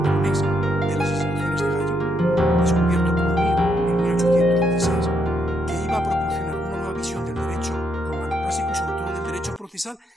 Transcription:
\new Staff \with { instrumentName = "Harp" } { \time 6/8 \key ees \major \tempo 4. = 51 << { g''4~ g''16 aes''4.~ aes''16 | r4 r16 g''16 r4 r16 aes''16 | r4 r16 g''4.~ g''16~ | g''4~ g''16 g''4.~ g''16 | } \\ { <g,, g, bes f' g' bes' f''>16 bes16 f'16 bes'16 f''8 f''16 bes'16 aes'16 f'16 bes16 f16 | <ees,, ees,>16 bes16 f'16 bes'16 f''8 bes,,16 c'16 ees'16 c''16 ees''8 | <ees,, ees,>16 bes16 f'16 bes'16 f''8 f''16 bes'16 g'16 f'16 bes16 bes,16 | ees,16 bes16 f'16 bes'16 f''8 f''16 bes'16 g'16 f'16 bes16 bes,16 | } >> }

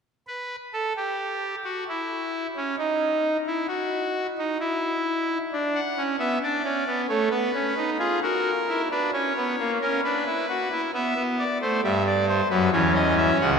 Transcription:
<<
  \new Staff \with { instrumentName = "Pipe organ" } { \time 3/4 \key b \phrygian \tempo 4 = 66 << { r16 b'8 a'16 g'8. fis'16 e'8. cis'16 | dis'8. e'16 fis'8. dis'16 e'4 | r16 fis''8 e''16 d''8. cis''16 b'8. gis'16 | ais'8. b'16 cis''8. ais'16 b'4 |
e''8 d''16 c''16 e''16 d''16 c''16 b'16 cis''16 dis''16 e''16 fis''16 | } \\ { r2. | r2. | d'8 cis'16 b16 d'16 cis'16 b16 a16 b16 cis'16 dis'16 eis'16 | fis'8 e'16 d'16 cis'16 b16 ais16 cis'16 d'16 e'16 fis'16 e'16 |
b2 cis'4 | } >> }
  \new Staff \with { instrumentName = "Pipe organ" } { \clef bass \time 3/4 \key b \phrygian r2. | r2. | r2. | r2. |
r16 b8 a16 <g, g>8. <fis, fis>16 <e, e>8. <cis, cis>16 | }
>>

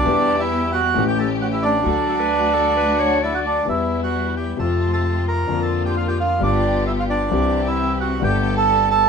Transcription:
<<
  \new Staff \with { instrumentName = "Bandoneon" } { \time 4/4 \key e \dorian \tempo 4 = 132 <d' d''>8. <e' e''>8. <fis' fis''>8. <g' g''>16 <a' a''>8 <fis' fis''>16 <e' e''>16 <d' d''>8~ | <d' d''>2. <e' e''>16 <fis' fis''>16 <d' d''>8 | <e' e''>8. <fis' fis''>8. <g' g''>8 <a' a''>8. <a' a''>8. <bes' bes''>8~ | <bes' bes''>16 <a' a''>8 <g' g''>16 <f' f''>16 <g' g''>16 <f' f''>8 <d' d''>4 <e' e''>16 <f' f''>16 <d' d''>8~ |
<d' d''>8. <e' e''>8. <fis' fis''>8 <g' g''>8. <a' a''>8. <a' a''>8 | }
  \new Staff \with { instrumentName = "Clarinet" } { \time 4/4 \key e \dorian r1 | r8 a'16 b'8. a'8 b'8 cis''8 d''4 | r1 | r1 |
r1 | }
  \new Staff \with { instrumentName = "String section" } { \time 4/4 \key e \dorian <b e' g'>2 <a cis' g'>2 | <a d' fis'>1 | <g b e'>2 <a c' f'>2 | <bes d' f'>2 <b f' g'>2 |
<c' e' g'>2 <b g' a'>2 | }
  \new Staff \with { instrumentName = "Grand piano" } { \clef bass \time 4/4 \key e \dorian <e, e g b g'>2 <a,, a, e a cis' g'>2 | <d, d fis a d' a'>1 | <e, e g b e'>2 <f, c f a f'>2 | <f, d f bes f'>2 <g,, g, d g b f'>2 |
<c, c e g c' g'>2 <g,, g, d a b g'>2 | }
  \new Staff \with { instrumentName = "Upright bass" } { \clef bass \time 4/4 \key e \dorian e,2 a,,2 | d,1 | e,2 f,2 | f,2 g,,2 |
c,2 g,,2 | }
>>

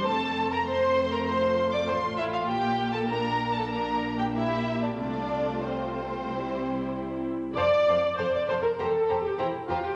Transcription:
<<
  \new Staff \with { instrumentName = "Violin section" } { \time 4/4 \key f \major \tempo 4 = 98 a''8. bes''16 c'''8. bes''16 c'''8. d'''16 c'''8 e''16 f''16 | g''8. a''16 bes''8. a''16 bes''8. g''16 e''8. d''16 | d''4 c''2~ c''8 r8 | f''8 f''8 f''8 f''8 bes''8 bes''8 bes''8 bes''8 | }
  \new Staff \with { instrumentName = "Violin section" } { \time 4/4 \key f \major a'8. bes'16 c''8. bes'16 c''8. d''16 c''8 e'16 f'16 | g'8. a'16 bes'8. a'16 bes'8. g'16 e'8. d'16 | d'4 c'2~ c'8 r8 | <a' c''>8 <a' c''>8 <a' c''>8 <a' c''>8 <g' c''>8 <g' c''>8 <g' c''>8 <g' c''>8 | }
  \new Staff \with { instrumentName = "Viola section" } { \time 4/4 \key f \major << { c'4 c'4 f'2~ | f'4 d'4 d'4 g'4 | f'2 e'4. r8 | d''4 c''16 d''16 c''16 bes'16 a'8. g'16 e'8 f'16 g'16 | } \\ { a4 a2. | bes1 | a2 g4. r8 | r1 | } >> }
  \new Staff \with { instrumentName = "Cello section" } { \clef bass \time 4/4 \key f \major f,2. a,4 | bes,1 | c2 c4. r8 | f,8 f,8 f,8 f,8 e,8 e,8 e,8 e,8 | }
  \new Staff \with { instrumentName = "Double bass section" } { \clef bass \time 4/4 \key f \major f,,2. a,,4 | bes,,1 | c,2 c,4. r8 | f,,8 f,,8 f,,8 f,,8 e,,8 e,,8 e,,8 e,,8 | }
>>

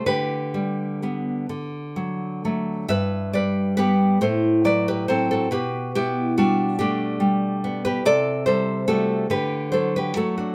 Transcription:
\new Staff \with { instrumentName = "Nylon-string guitar" } { \time 6/8 \key g \major \tempo 4. = 46 << { <g' b'>2~ <g' b'>8 r8 | <b' e''>8 <b' d''>8 <g' b'>8 <a' c''>8 <b' d''>16 <g' b'>16 <a' c''>16 <fis' a'>16 | <g' b'>8 <e' g'>8 <d' fis'>8 <d' g'>4~ <d' g'>16 <g' b'>16 | <a' d''>8 <a' c''>8 <fis' a'>8 <g' b'>8 <a' c''>16 <g' b'>16 <fis' a'>16 <d' fis'>16 | } \\ { d8 g8 <g b>8 d8 fis8 <fis a>8 | g,8 g8 <g b>8 a,8 fis8 <fis c'>8 | b,8 b8 g8 a8 g8 b8 | c8 g8 <g a>8 d8 fis8 <fis a>8 | } >> }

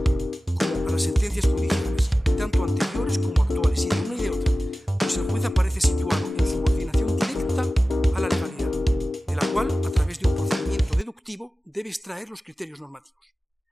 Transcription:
<<
  \new Staff \with { instrumentName = "Tine electric piano" } { \time 4/4 \key f \mixolydian \tempo 4 = 109 <c' ees' g' bes'>8 r8 <c' ees' g' bes'>4 r8 <c' ees' g' bes'>4 r8 | <c' d' f' a'>16 r16 <c' d' f' a'>8 r16 <c' d' f' a'>8. r16 <c' d' f' a'>16 r16 <c' d' f' a'>8 r16 <c' d' f' a'>8~ | <c' d' f' a'>8 r8 <c' d' f' a'>4 r8 <c' d' f' a'>4 <c' ees' g' bes'>8~ | <c' ees' g' bes'>16 r16 <c' ees' g' bes'>8 r16 <c' ees' g' bes'>8. r16 <c' ees' g' bes'>16 r16 <c' ees' g' bes'>8 r16 <c' ees' g' a' bes'>8~ |
<c' ees' g' a' bes'>8 r8 <c' ees' g' bes'>4 r8 <c' ees' g' bes'>4 r8 | }
  \new Staff \with { instrumentName = "Analog synth bass" } { \clef bass \time 4/4 \key f \mixolydian f,,8 r16 f,16 r16 f,,16 f,8 r16 bes,,16 c,16 ees,16 f,16 bes,,16 r16 fis,,16 | g,,8 r16 g,16 r16 g,,16 g,8 c,8 d,8 g,16 r16 g,,16 fis,,16 | g,,8 r16 g,16 r16 g,,16 g,8 c,8 d,8 g,16 r16 f,,16 e,,16 | f,,8 r16 f,16 r16 f,,16 f,8 c,8 ees,8 f,16 r16 bes,,16 e,,16 |
f,,8 r16 f,16 r16 f,,16 f,8 f,16 r16 f,16 g,16 r16 c,16 bes,,16 fis,,16 | }
  \new DrumStaff \with { instrumentName = "Drums" } \drummode { \time 4/4 <hh bd>16 hh16 hh16 hh16 <hc sn>16 hh16 hh16 hh16 <hh bd>16 hh16 <hh bd>16 hh16 <hc sn>16 hh16 <hho bd>16 <hh bd>16 | <hh bd>16 hh16 <hh bd>16 hh16 <hc sn>16 hh16 hh16 hh16 <hh bd>16 hh16 <hh bd>16 hh16 <hc sn>16 hh16 hh16 hh16 | <hh bd>16 hh16 hh16 hh16 <hc sn>16 hh16 hh16 hh16 <hh bd>16 hh16 <hh bd>16 hh16 <hc sn>16 hh16 <hh bd>16 hh16 | <hh bd>16 hh16 <hh bd>16 hh16 <hc sn>16 hh16 hh16 hh16 <hh bd>16 hh16 <hh bd>16 hh16 <hc sn>16 hh16 hh16 hh16 |
<hh bd>16 hh16 hh16 hh16 <hc sn>16 hh16 hh16 hh16 <hh bd>16 hh16 <hh bd>16 hh16 <hc sn>16 hh16 <hho bd>16 <hh bd>16 | }
>>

